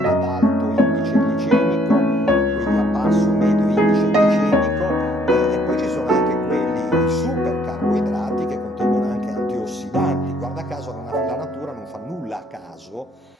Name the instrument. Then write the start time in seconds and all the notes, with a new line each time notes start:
upright piano
0.04 F#2 D#5
0.42 A3 C#4
0.78 E3 A3 C#4 C#5
1.15 A3 C#4
1.51 E3 A3 C#4 B4
1.90 A3 C#4
2.28 C#2 C#5
2.66 G#3 D#4
3.04 E3 G#3 D#4
3.40 G#3 D#4
3.77 E3 G#3 D#4 G#4
4.14 G#3 D#4 D#5
4.52 D#2 C#5
4.89 B3 D#4
5.28 F#3 B3 D#4 B4
5.68 B3 D#4
6.09 F#3 B3 D#4 A4
6.50 B3 D#4
6.92 E2 B4
7.36 B3 F#4
7.81 G#3 B3 F#4
8.30 B3 F#4
8.80 G#3 B3 F#4
9.36 B3 F#4
9.94 F#2 C#3 F#4
11.12 A4 C#5
11.16 E5